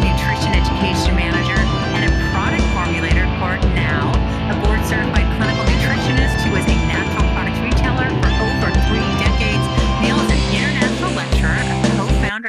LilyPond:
<<
  \new Staff \with { instrumentName = "Lead electric guitar" } { \time 4/4 \key c \lydian \tempo 4 = 117 a'2 r8 d''8 d''8 g''16 a''16~ | a''16 a''16 d'''2. r8 | r2 r8 c''8 c''8 g''16 a''16~ | a''16 a''16 d'''2. r8 |
a''4 g''8 d''8 c''2 | r1 | }
  \new Staff \with { instrumentName = "Clean electric guitar" } { \time 4/4 \key c \lydian c8 g8 c'8 e'8 c''8 g'8 c''8 e'8 | r1 | r1 | r1 |
r1 | r1 | }
  \new Staff \with { instrumentName = "Overdriven electric guitar" } { \time 4/4 \key c \lydian <c g c' e' g' c''>8 <c' e' g' c''>8 <c' e' g' c''>8 <c g c' e' g' c''>8 <c' e' g' c''>8 <c' e' g' c''>8 <c g c' e' g' c''>8 <c' e' g' c''>8 | <d, a, d a e'>8 <d a e'>8 <a, d a e'>8 <d, a, d a e'>8 <a, d a e'>8 <d a e'>8 <d, a, d a e'>8 <d a e'>8 | <a, e a cis' e' a'>8 <a cis' e' a'>8 <a cis' e' a'>8 <a, e a cis' e' a'>8 <a cis' e' a'>8 <a cis' e' a'>8 <a, e a cis' e' a'>8 <a cis' e' a'>8 | <d, a, d a e'>8 <d a e'>8 <a, d a e'>8 <d, a, d a e'>8 <a, d a e'>8 <d a e'>8 <d, a, d a e'>8 <d a e'>8 |
<c g c' e' g' c''>8 <c' e' g' c''>8 <c' e' g' c''>8 <c g c' e' g' c''>8 <c' e' g' c''>8 <c' e' g' c''>8 <c g c' e' g' c''>8 <c' e' g' c''>8 | <c g c'>8 <c g>8 <c g>8 <c g c'>8 <c g>8 <c g c'>8 <c g>8 <c g c'>8 | }
  \new Staff \with { instrumentName = "Distorted electric guitar" } { \clef bass \time 4/4 \key c \lydian r1 | r1 | r1 | r1 |
r1 | <c g c'>1 | }
  \new Staff \with { instrumentName = "Picked electric bass" } { \clef bass \time 4/4 \key c \lydian c,4 c,4 c,4 a,,4 | d,,4 d,,8 r8 a,,4 g,,4 | a,,4 a,,4 a,,4 a,,4 | d,,4 d,,8 r8 a,,4 d,,4 |
c,4 c,4 c,4 c,4 | c,2 c,4. c,8 | }
  \new DrumStaff \with { instrumentName = "Drums" } \drummode { \time 4/4 <bd tomfh>8. tomfh16 bd16 tomfh16 tomfh16 tomfh16 <bd tomfh>8 toml8 <bd sn tomfh toml>16 toml16 tomfh16 toml16 | <bd tomfh>8 tomfh16 tomfh16 <bd sn>8 tomfh16 tomfh16 <bd tomfh>4 <bd tomfh toml>16 toml16 tomfh16 toml16 | <bd tomfh>8. tomfh16 bd16 tomfh16 tomfh16 tomfh16 <bd tomfh>8 toml8 <bd sn tomfh toml>16 toml16 tomfh16 toml16 | <bd tomfh>8 tomfh16 tomfh16 <bd sn>8 tomfh16 tomfh16 <bd tomfh>4 <bd tomfh toml>16 toml16 tomfh16 toml16 |
<bd tomfh>8. tomfh16 bd16 tomfh16 tomfh16 tomfh16 <bd tomfh>8 toml8 <bd sn>8 sn16 sn16 | <cymc bd>8 <hho sn>8 <hho sn>16 sn16 hho8 <hho bd>8 hho8 <hho sn>8 <hho bd>8 | }
>>